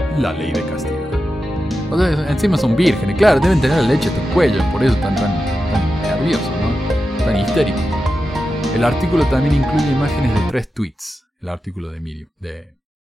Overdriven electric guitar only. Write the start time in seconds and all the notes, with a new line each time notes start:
3.43 G#3 C4 D#4 G4
3.72 C4 D#4 G4
4.01 G#3 C4 D#4 G4
4.30 C4 D#4 G4
4.58 G#3 C4 D#4 G4
4.88 C4 D#4 G4
5.17 G#3 C4 D#4 G4
5.46 C4 D#4 G4
5.75 G#3 C4 D#4 G4
6.04 C4 D#4 G4
6.32 G#3 C4 D#4 G4
6.61 C4 D#4 G4
6.89 G#3 C4 D#4 G4
7.19 C4 D#4 G4
7.47 G#3 C4 D#4 G4
7.76 C4 D#4 G4
8.05 G2 D#3 G3 A#3 D#4 G4
8.34 G3 A#3 D#4 G4
8.62 G2 D#3 G3 A#3 D#4 G4
8.92 G3 A#3 D#4 G4
9.21 G3 A#3 D#4 G4
9.49 G3 A#3 D#4 G4
9.78 G2 D#3 G3 A#3 D#4 G4
10.07 G3 A#3 D#4 G4
10.35 A#2 F3 A#3 C#4 F4 A#4